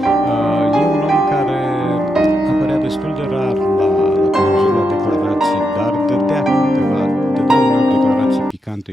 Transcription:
<<
  \new Staff \with { instrumentName = "French horn" } { \time 12/8 \key g \phrygian \tempo 4. = 56 d'4. g'8 f'8 d'8 ees'4 r8 g'4. | g'8 f'8 ees'8 d'4. c'8 bes8 c'2 | }
  \new Staff \with { instrumentName = "Grand piano" } { \time 12/8 \key g \phrygian << { <g' g''>4 <aes' aes''>8 <g' g''>4. <ees' ees''>2. | <c'' c'''>4. <bes' bes''>4. <g' g''>4. <bes' bes''>4. | } \\ { b,,16 d'16 f16 d'16 g16 d'16 f'16 d'16 ees'16 d'16 f16 d'16 c,16 ees'16 ees16 ees'16 g16 ees'16 g16 ees'16 f'16 ees'16 ees16 ees'16 | <g,, g,>16 d'16 g16 d'16 bes16 d'16 bes16 d'16 ees'16 d'16 g16 d'16 d16 d'16 g16 d'16 bes16 d'16 bes16 d'16 ees'16 d'16 g16 d'16 | } >> }
>>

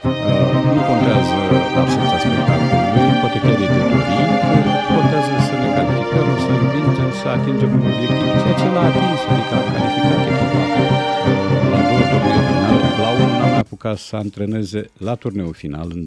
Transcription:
<<
  \new Staff \with { instrumentName = "Violin section" } { \time 4/4 \key c \minor \tempo 4 = 124 ees''4. f''8 g''4 g''8. aes''16 | g''4 f''4 g''4 d''4 | f''4. g''8 aes''4 f''4 | d''2. r4 |
ees''4. f''8 g''4 g''8. aes''16 | g''4 f''4 g''4 d''4 | f''4 aes''4 g''4. f''8 | }
  \new Staff \with { instrumentName = "Violin section" } { \time 4/4 \key c \minor << { c''1 | d''1~ | d''1 | d''2.~ d''8 r8 |
c''1 | d''1~ | d''1 | } \\ { g'1~ | g'1 | aes'1 | bes'2.~ bes'8 r8 |
g'1 | bes'1 | f'1 | } >> }
  \new Staff \with { instrumentName = "Viola section" } { \clef bass \time 4/4 \key c \minor << { ees'1~ | ees'2 d'2~ | d'1 | f'4 f4. g8 aes4 |
ees'1 | d'1~ | d'1 | } \\ { c'16 r16 c'16 c'16 c'16 c'16 c'16 r16 c'16 c'16 r8 c'16 r16 c'16 c'16 | bes16 r16 bes16 bes16 bes16 bes16 bes16 r16 bes16 bes16 r8 bes16 r16 bes16 bes16 | aes16 r16 aes16 aes16 aes16 aes16 aes16 r16 aes16 aes16 r8 aes16 r16 aes16 aes16 | f16 r16 f16 f16 r2. |
g16 r16 g16 g16 g16 g16 g16 r16 g16 g16 r8 g16 r16 g16 g16 | g16 r16 g16 g16 g16 g16 g16 r16 g16 g16 r8 g16 r16 g16 g16 | aes16 r16 aes16 aes16 aes16 aes16 aes16 r16 aes16 aes16 r8 aes16 r16 aes16 aes16 | } >> }
  \new Staff \with { instrumentName = "Cello section" } { \clef bass \time 4/4 \key c \minor c16 r16 c16 c16 c16 c16 c16 r16 c16 c16 r8 c16 r16 c16 c16 | c16 r16 c16 c16 c16 c16 c16 r16 c16 c16 r8 c16 r16 c16 c16 | c16 r16 c16 c16 c16 c16 c16 r16 c16 c16 r8 c16 r16 c16 c16 | c16 r16 c16 c16 c16 c16 c16 r16 c16 c16 r8 c16 r16 c16 c16 |
c16 r16 c16 c16 c16 c16 c16 r16 c16 c16 r8 c16 r16 c16 c16 | c16 r16 c16 c16 c16 c16 c16 r16 c16 c16 r8 c16 r16 c16 c16 | c16 r16 c16 c16 c16 c16 c16 r16 c16 c16 r8 c16 r16 c16 c16 | }
>>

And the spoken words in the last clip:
Uh, nu contează absența spectacolului, poate chiar e de dorit, uh, contează să ne calificăm, să învingem, să atingem un obiectiv, ceea ce l-a atins, adică a calificat echipa uh, la două turnee finale, la unul n-a mai apucat să antreneze la turneul final în